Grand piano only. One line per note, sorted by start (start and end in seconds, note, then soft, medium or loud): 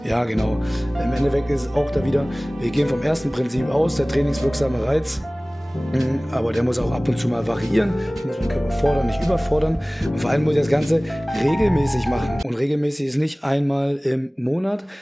0.00 0.32 F3 soft
0.00 0.37 F#3 soft
0.00 0.37 A3 soft
0.00 0.38 B3 soft
0.00 0.39 D#4 soft
0.00 0.39 A4 soft
0.00 0.39 F5 medium
0.00 0.39 F#5 medium
0.33 1.90 F3 soft
0.33 1.96 G3 soft
0.40 1.98 C4 soft
0.40 2.00 D4 medium
0.95 1.68 F5 medium
1.76 2.75 D5 medium
1.92 3.54 F3 soft
1.92 3.56 G#3 soft
1.99 3.58 B3 soft
1.99 3.59 D4 soft
2.82 3.61 B4 medium
3.55 5.17 D#3 soft
3.55 5.18 G3 soft
3.55 5.19 A#3 soft
3.60 5.19 D3 medium
3.60 4.00 C5 medium
4.04 4.12 C#5 medium
4.14 4.32 D5 medium
4.36 4.39 D5 soft
4.41 5.22 D#5 medium
5.23 6.54 F5 medium
5.74 6.82 D#3 soft
5.74 6.82 G3 soft
5.74 6.83 A3 soft
5.74 6.83 C4 soft
6.01 6.52 D4 soft
6.29 6.70 D#4 soft
6.56 6.97 F4 soft
6.80 10.02 D3 soft
6.80 8.40 F3 soft
6.80 10.02 G3 soft
6.85 10.04 C4 medium
7.49 7.62 A4 medium
7.70 7.93 G4 medium
7.89 8.16 A4 medium
8.07 8.24 A#4 medium
8.29 8.42 C5 medium
8.42 10.02 F3 soft
8.42 10.03 A#3 soft
8.50 8.73 D5 medium
8.70 8.96 F5 medium
8.86 9.03 G5 medium
9.09 9.22 E5 medium
9.28 9.58 F5 medium
10.02 12.43 E3 medium
10.02 12.12 G3 medium
10.02 12.43 A#3 medium
10.07 12.43 C#4 medium
11.10 11.35 E5 medium
11.28 11.44 G5 medium
11.48 11.60 A#5 medium
11.68 11.90 A5 medium
11.87 12.13 G#5 medium
12.06 12.22 G5 medium
12.14 12.43 G3 soft
12.14 12.43 A3 soft
12.28 12.40 F5 medium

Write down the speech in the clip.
Ja, genau. Im Endeffekt ist es auch da wieder, wir gehen vom ersten Prinzip aus, der trainingswirksame Reiz aber der muss auch ab und zu mal variieren. Ich muss meinen Körper fordern, nicht überfordern. Und vor allem muss ich das Ganze regelmäßig machen. Und regelmäßig ist nicht einmal im Monat,